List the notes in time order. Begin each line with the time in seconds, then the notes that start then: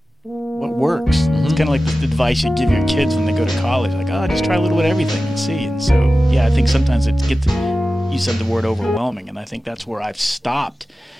0.25 A3 A#3
1.06 D#2 D#3 A#3 C#4, brush sweep
1.87 snare, hi-hat pedal
2.44 F4
2.67 F#2 A#3 C#4 D#4, brush sweep
2.71 F#4
3.46 B3, snare, hi-hat pedal
3.51 C#4
4.27 G#2 G#3 B3 F#4 A#4, brush sweep
4.32 D#4
5.08 C#4, snare, hi-hat pedal
5.87 C#2 F4 A#4, brush sweep
5.93 B3
6.47 A#3
6.67 B3, snare, hi-hat pedal
6.73 C#4
7.21 snare
7.46 F#2 F#3 A#3 G#4, brush sweep, snare
7.52 F4
8.28 snare, hi-hat pedal
8.81 A#3 G#4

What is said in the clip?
what works. Mm-hmm. It's kind of like the advice you give your kids when they go to college, like, oh, just try a little bit of everything and see. And so, yeah, I think sometimes it gets. You said the word overwhelming, and I think that's where I've stopped